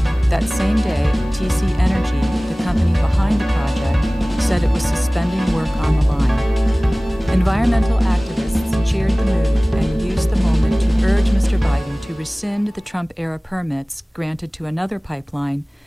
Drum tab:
HH |x---x---x---x---x---x---x---x---|x---x---x---x---x-xxo---x-x-x-x-|x---x---x---x---x---x---x---x-x-|x-x-x---x---x---x---o---x-x-x---|
SD |--------o-o-o-----o-----o-----o-|--------o-------o-oo--o-o---o---|--------o-o-o-----o-----o---o-o-|o-o-----o---------o---o-o-----o-|
BD |o---o-o---------------o---------|o---o-o---o---------------------|o---o-o---------------o---------|----o-o---o---------------------|

HH |x---x---x---x---x---x---x---x---|x---x---x---x---x-xxo---x-x-x-x-|x---x---x---x---x---x---x---x---|x---xxx-x---x-x-x-x-x-x-x---x---|
SD |--------o-o-o-----o-----o-----o-|--------o-------o-oo--o-o---o---|--------o-o-o-----o-----o-----o-|----ooo-o---o-o-o-o-o-o-o-o-o-o-|
BD |o---o-o---------------o---------|o---o-o---o---------------------|o---o-o---------------o---------|o---------o---------------------|

HH |o-------------------------------|
SD |--------------------------------|
BD |o-------------------------------|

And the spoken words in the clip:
That same day, TC Energy, the company behind the project, said it was suspending work on the line. Environmental activists cheered the move and used the moment to urge Mr. Biden to rescind the Trump era permits granted to another pipeline,